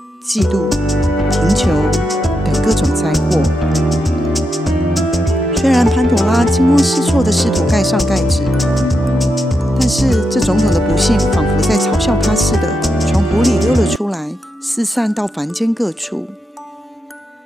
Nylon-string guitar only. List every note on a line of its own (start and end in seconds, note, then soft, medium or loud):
0.72 1.28 D4 loud
1.64 1.93 G4 loud
1.94 2.24 F#4 medium
2.24 2.32 E4 medium
2.56 2.85 D4 medium
2.86 3.42 D4 medium
4.67 4.96 D#4 medium
4.97 5.59 E4 medium
5.57 5.86 G4 medium
5.86 6.15 A4 medium
6.16 6.46 G4 medium
6.46 6.77 A4 loud
6.78 7.07 G4 medium
7.07 7.16 E4 medium
7.38 8.55 D4 medium
10.42 10.98 D4 loud
11.33 11.62 G4 loud
11.63 11.93 F#4 medium
11.93 12.24 E4 medium
12.24 12.52 F#4 medium
12.54 13.10 G4 medium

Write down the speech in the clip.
嫉妒、贫穷等各种灾祸。虽然潘朵拉惊慌失措的试图盖上盖子，但是这种种的不幸仿佛在嘲笑他似的，从壶里溜了出来，四散到凡间各处。